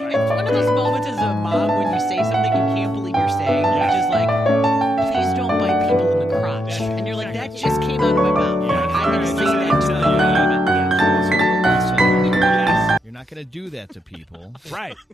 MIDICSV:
0, 0, Header, 1, 2, 480
1, 0, Start_track
1, 0, Key_signature, 3, "major"
1, 0, Tempo, 353149
1, 219, Time_signature, 3, 2, 24, 8
1, 1190, Tempo, 331858
1, 3590, Tempo, 317628
1, 4532, Key_signature, 2, "major"
1, 5030, Tempo, 336511
1, 7430, Tempo, 372439
1, 8390, Tempo, 445765
1, 9830, Tempo, 405954
1, 10310, Tempo, 347625
1, 12710, Tempo, 323974
1, 16070, Tempo, 341297
1, 17913, End_track
2, 0, Start_track
2, 0, Title_t, "Grand piano"
2, 0, Program_c, 0, 0
2, 0, Note_on_c, 0, 61, 41
2, 0, Note_on_c, 0, 64, 46
2, 0, Note_on_c, 0, 74, 71
2, 163, Note_off_c, 0, 61, 0
2, 165, Note_off_c, 0, 64, 0
2, 189, Note_on_c, 0, 73, 83
2, 203, Note_off_c, 0, 74, 0
2, 218, Note_on_c, 0, 45, 50
2, 412, Note_on_c, 0, 74, 74
2, 436, Note_off_c, 0, 73, 0
2, 514, Control_c, 0, 64, 127
2, 659, Note_on_c, 0, 71, 75
2, 680, Note_off_c, 0, 74, 0
2, 685, Note_off_c, 0, 45, 0
2, 694, Note_on_c, 0, 59, 44
2, 697, Note_on_c, 0, 62, 49
2, 915, Note_on_c, 0, 83, 80
2, 933, Note_off_c, 0, 71, 0
2, 1156, Note_on_c, 0, 81, 74
2, 1171, Note_off_c, 0, 83, 0
2, 1202, Control_c, 0, 64, 0
2, 1597, Note_off_c, 0, 59, 0
2, 1598, Note_off_c, 0, 62, 0
2, 1626, Note_on_c, 0, 80, 85
2, 1639, Note_off_c, 0, 81, 0
2, 1665, Note_on_c, 0, 44, 50
2, 1969, Control_c, 0, 64, 127
2, 2113, Note_on_c, 0, 76, 87
2, 2132, Note_off_c, 0, 80, 0
2, 2137, Note_off_c, 0, 44, 0
2, 2145, Note_on_c, 0, 59, 47
2, 2153, Note_on_c, 0, 62, 52
2, 2364, Note_on_c, 0, 81, 82
2, 2380, Note_off_c, 0, 76, 0
2, 2594, Note_on_c, 0, 80, 71
2, 2620, Note_off_c, 0, 81, 0
2, 2649, Control_c, 0, 64, 0
2, 2716, Note_on_c, 0, 78, 77
2, 2733, Note_off_c, 0, 80, 0
2, 3047, Note_off_c, 0, 59, 0
2, 3051, Note_off_c, 0, 62, 0
2, 3070, Note_on_c, 0, 76, 90
2, 3087, Note_off_c, 0, 78, 0
2, 3098, Note_on_c, 0, 45, 55
2, 3310, Note_on_c, 0, 78, 84
2, 3327, Note_off_c, 0, 76, 0
2, 3337, Control_c, 0, 64, 127
2, 3567, Note_on_c, 0, 76, 78
2, 3572, Note_off_c, 0, 45, 0
2, 3573, Note_off_c, 0, 78, 0
2, 3597, Note_on_c, 0, 57, 47
2, 3602, Note_on_c, 0, 61, 54
2, 3830, Note_off_c, 0, 76, 0
2, 4099, Control_c, 0, 64, 0
2, 4474, Note_off_c, 0, 57, 0
2, 4476, Note_off_c, 0, 61, 0
2, 4507, Note_on_c, 0, 79, 92
2, 4538, Note_on_c, 0, 43, 56
2, 4826, Control_c, 0, 64, 127
2, 4995, Note_on_c, 0, 76, 93
2, 5018, Note_off_c, 0, 43, 0
2, 5018, Note_off_c, 0, 79, 0
2, 5027, Note_on_c, 0, 59, 54
2, 5031, Note_on_c, 0, 62, 56
2, 5244, Note_on_c, 0, 81, 94
2, 5266, Note_off_c, 0, 76, 0
2, 5491, Note_on_c, 0, 79, 74
2, 5506, Note_off_c, 0, 81, 0
2, 5539, Control_c, 0, 64, 0
2, 5598, Note_on_c, 0, 78, 88
2, 5624, Note_off_c, 0, 79, 0
2, 5923, Note_off_c, 0, 59, 0
2, 5924, Note_off_c, 0, 62, 0
2, 5937, Note_on_c, 0, 76, 100
2, 5959, Note_off_c, 0, 78, 0
2, 5966, Note_on_c, 0, 45, 57
2, 6168, Note_on_c, 0, 74, 85
2, 6191, Note_off_c, 0, 76, 0
2, 6215, Control_c, 0, 64, 127
2, 6416, Note_on_c, 0, 73, 87
2, 6438, Note_off_c, 0, 45, 0
2, 6438, Note_off_c, 0, 74, 0
2, 6454, Note_on_c, 0, 57, 50
2, 6460, Note_on_c, 0, 61, 56
2, 6478, Control_c, 0, 64, 0
2, 6671, Note_on_c, 0, 81, 94
2, 6690, Note_off_c, 0, 73, 0
2, 6917, Note_on_c, 0, 79, 80
2, 6936, Note_off_c, 0, 81, 0
2, 7153, Note_on_c, 0, 76, 88
2, 7176, Note_off_c, 0, 79, 0
2, 7371, Note_off_c, 0, 57, 0
2, 7374, Note_off_c, 0, 61, 0
2, 7395, Note_on_c, 0, 78, 84
2, 7409, Note_off_c, 0, 76, 0
2, 7420, Note_on_c, 0, 42, 54
2, 7673, Control_c, 0, 64, 127
2, 7845, Note_on_c, 0, 74, 83
2, 7865, Note_off_c, 0, 42, 0
2, 7867, Note_off_c, 0, 78, 0
2, 7877, Note_on_c, 0, 57, 49
2, 7879, Note_on_c, 0, 62, 50
2, 8097, Note_on_c, 0, 78, 78
2, 8113, Note_off_c, 0, 74, 0
2, 8337, Note_off_c, 0, 57, 0
2, 8338, Note_off_c, 0, 62, 0
2, 8358, Note_on_c, 0, 71, 63
2, 8373, Note_off_c, 0, 78, 0
2, 8386, Note_on_c, 0, 52, 33
2, 8387, Note_on_c, 0, 43, 50
2, 8390, Note_on_c, 0, 59, 37
2, 8399, Note_on_c, 0, 64, 32
2, 8401, Control_c, 0, 64, 0
2, 8616, Control_c, 0, 64, 127
2, 8807, Note_off_c, 0, 52, 0
2, 8808, Note_off_c, 0, 59, 0
2, 8813, Note_off_c, 0, 64, 0
2, 8828, Note_on_c, 0, 73, 65
2, 8836, Note_off_c, 0, 43, 0
2, 8838, Note_off_c, 0, 71, 0
2, 8852, Note_on_c, 0, 45, 50
2, 8871, Control_c, 0, 64, 0
2, 9113, Control_c, 0, 64, 127
2, 9327, Note_off_c, 0, 45, 0
2, 9338, Note_on_c, 0, 57, 44
2, 9346, Note_on_c, 0, 64, 45
2, 9818, Note_off_c, 0, 73, 0
2, 9844, Control_c, 0, 64, 0
2, 10262, Note_off_c, 0, 57, 0
2, 10266, Note_off_c, 0, 64, 0
2, 10281, Note_on_c, 0, 81, 76
2, 10293, Note_on_c, 0, 69, 61
2, 10304, Note_on_c, 0, 38, 54
2, 10567, Control_c, 0, 64, 127
2, 10754, Note_off_c, 0, 69, 0
2, 10768, Note_on_c, 0, 83, 87
2, 10781, Note_off_c, 0, 38, 0
2, 10782, Note_off_c, 0, 81, 0
2, 10789, Note_on_c, 0, 71, 62
2, 10800, Note_on_c, 0, 54, 42
2, 10806, Note_on_c, 0, 62, 47
2, 10808, Note_on_c, 0, 57, 42
2, 11021, Note_on_c, 0, 85, 83
2, 11028, Note_off_c, 0, 71, 0
2, 11036, Note_off_c, 0, 83, 0
2, 11036, Note_on_c, 0, 73, 61
2, 11245, Note_off_c, 0, 54, 0
2, 11248, Note_off_c, 0, 62, 0
2, 11249, Note_off_c, 0, 57, 0
2, 11269, Note_off_c, 0, 73, 0
2, 11274, Note_on_c, 0, 86, 75
2, 11279, Note_off_c, 0, 85, 0
2, 11289, Note_on_c, 0, 74, 61
2, 11304, Note_on_c, 0, 54, 38
2, 11305, Note_on_c, 0, 57, 39
2, 11308, Note_on_c, 0, 62, 42
2, 11313, Control_c, 0, 64, 0
2, 11721, Note_off_c, 0, 54, 0
2, 11721, Note_off_c, 0, 57, 0
2, 11723, Note_off_c, 0, 62, 0
2, 11727, Note_off_c, 0, 74, 0
2, 11737, Note_on_c, 0, 85, 89
2, 11751, Note_on_c, 0, 73, 64
2, 11752, Note_off_c, 0, 86, 0
2, 11762, Note_on_c, 0, 40, 53
2, 12012, Control_c, 0, 64, 127
2, 12086, Note_on_c, 0, 86, 84
2, 12089, Note_off_c, 0, 73, 0
2, 12107, Note_off_c, 0, 85, 0
2, 12214, Note_on_c, 0, 88, 93
2, 12224, Note_off_c, 0, 86, 0
2, 12227, Note_off_c, 0, 40, 0
2, 12230, Note_on_c, 0, 76, 70
2, 12242, Note_on_c, 0, 55, 43
2, 12247, Note_on_c, 0, 57, 44
2, 12252, Note_on_c, 0, 61, 50
2, 12664, Note_off_c, 0, 55, 0
2, 12667, Note_off_c, 0, 57, 0
2, 12670, Note_off_c, 0, 61, 0
2, 12672, Note_off_c, 0, 76, 0
2, 12687, Note_on_c, 0, 90, 86
2, 12698, Note_off_c, 0, 88, 0
2, 12711, Note_on_c, 0, 55, 42
2, 12714, Note_on_c, 0, 57, 41
2, 12723, Control_c, 0, 64, 0
2, 12728, Note_on_c, 0, 61, 42
2, 12800, Note_on_c, 0, 88, 92
2, 12815, Note_on_c, 0, 76, 67
2, 12821, Note_off_c, 0, 90, 0
2, 13144, Note_off_c, 0, 55, 0
2, 13146, Note_off_c, 0, 57, 0
2, 13153, Note_off_c, 0, 61, 0
2, 13157, Note_off_c, 0, 76, 0
2, 13161, Note_on_c, 0, 86, 96
2, 13175, Note_off_c, 0, 88, 0
2, 13178, Note_on_c, 0, 74, 74
2, 13195, Note_on_c, 0, 38, 65
2, 13502, Control_c, 0, 64, 127
2, 13633, Note_off_c, 0, 74, 0
2, 13640, Note_on_c, 0, 88, 100
2, 13658, Note_off_c, 0, 86, 0
2, 13661, Note_off_c, 0, 38, 0
2, 13663, Note_on_c, 0, 76, 78
2, 13674, Note_on_c, 0, 54, 50
2, 13677, Note_on_c, 0, 57, 47
2, 13687, Note_on_c, 0, 62, 55
2, 13886, Note_on_c, 0, 90, 101
2, 13899, Note_on_c, 0, 78, 77
2, 13901, Note_off_c, 0, 76, 0
2, 13907, Note_off_c, 0, 88, 0
2, 14118, Note_off_c, 0, 54, 0
2, 14119, Note_off_c, 0, 57, 0
2, 14125, Note_off_c, 0, 62, 0
2, 14125, Note_on_c, 0, 91, 97
2, 14136, Note_off_c, 0, 78, 0
2, 14148, Note_off_c, 0, 90, 0
2, 14148, Note_on_c, 0, 79, 67
2, 14163, Note_on_c, 0, 54, 46
2, 14164, Note_on_c, 0, 57, 46
2, 14174, Note_on_c, 0, 62, 51
2, 14177, Control_c, 0, 64, 0
2, 14583, Note_off_c, 0, 54, 0
2, 14583, Note_off_c, 0, 57, 0
2, 14589, Note_off_c, 0, 62, 0
2, 14589, Note_off_c, 0, 79, 0
2, 14591, Note_on_c, 0, 90, 105
2, 14606, Note_on_c, 0, 78, 79
2, 14610, Note_off_c, 0, 91, 0
2, 14618, Note_on_c, 0, 42, 65
2, 14896, Control_c, 0, 64, 127
2, 14947, Note_off_c, 0, 78, 0
2, 14952, Note_on_c, 0, 91, 101
2, 14965, Note_off_c, 0, 90, 0
2, 15067, Note_on_c, 0, 93, 116
2, 15084, Note_on_c, 0, 81, 84
2, 15087, Note_off_c, 0, 42, 0
2, 15091, Note_off_c, 0, 91, 0
2, 15097, Note_on_c, 0, 54, 52
2, 15105, Note_on_c, 0, 57, 53
2, 15114, Note_on_c, 0, 62, 57
2, 15536, Note_off_c, 0, 54, 0
2, 15540, Note_off_c, 0, 57, 0
2, 15543, Note_off_c, 0, 81, 0
2, 15545, Note_off_c, 0, 62, 0
2, 15554, Note_on_c, 0, 95, 104
2, 15569, Note_off_c, 0, 93, 0
2, 15586, Note_on_c, 0, 54, 51
2, 15593, Note_on_c, 0, 57, 48
2, 15603, Note_on_c, 0, 62, 55
2, 15604, Control_c, 0, 64, 0
2, 15668, Note_on_c, 0, 93, 107
2, 15689, Note_on_c, 0, 81, 83
2, 15692, Note_off_c, 0, 95, 0
2, 16021, Note_off_c, 0, 54, 0
2, 16024, Note_off_c, 0, 57, 0
2, 16030, Note_off_c, 0, 62, 0
2, 16030, Note_on_c, 0, 90, 111
2, 16035, Note_off_c, 0, 81, 0
2, 16044, Note_on_c, 0, 78, 81
2, 16050, Note_off_c, 0, 93, 0
2, 16065, Note_on_c, 0, 35, 72
2, 16357, Control_c, 0, 64, 127
2, 16508, Note_off_c, 0, 78, 0
2, 16517, Note_on_c, 0, 95, 118
2, 16533, Note_on_c, 0, 83, 92
2, 16536, Note_off_c, 0, 90, 0
2, 16538, Note_off_c, 0, 35, 0
2, 16545, Note_on_c, 0, 54, 54
2, 16546, Note_on_c, 0, 59, 54
2, 16556, Note_on_c, 0, 62, 63
2, 16991, Note_off_c, 0, 54, 0
2, 16992, Note_off_c, 0, 59, 0
2, 16997, Note_off_c, 0, 62, 0
2, 17000, Note_off_c, 0, 83, 0
2, 17005, Note_on_c, 0, 93, 109
2, 17027, Note_off_c, 0, 95, 0
2, 17035, Note_on_c, 0, 54, 49
2, 17041, Note_on_c, 0, 59, 51
2, 17049, Note_on_c, 0, 62, 54
2, 17063, Control_c, 0, 64, 0
2, 17127, Note_on_c, 0, 91, 105
2, 17143, Note_off_c, 0, 93, 0
2, 17145, Note_on_c, 0, 79, 87
2, 17464, Note_off_c, 0, 54, 0
2, 17467, Note_off_c, 0, 59, 0
2, 17471, Note_off_c, 0, 62, 0
2, 17481, Note_on_c, 0, 93, 113
2, 17482, Note_off_c, 0, 79, 0
2, 17497, Note_on_c, 0, 81, 93
2, 17499, Note_off_c, 0, 91, 0
2, 17506, Note_on_c, 0, 33, 67
2, 17791, Control_c, 0, 64, 127
2, 17793, Note_on_c, 0, 91, 102
2, 17797, Note_off_c, 0, 81, 0
2, 17811, Note_off_c, 0, 93, 0
2, 17811, Note_on_c, 0, 79, 79
2, 17913, Note_off_c, 0, 33, 0
2, 17913, Note_off_c, 0, 79, 0
2, 17913, Note_off_c, 0, 91, 0
2, 17913, End_track
0, 0, End_of_file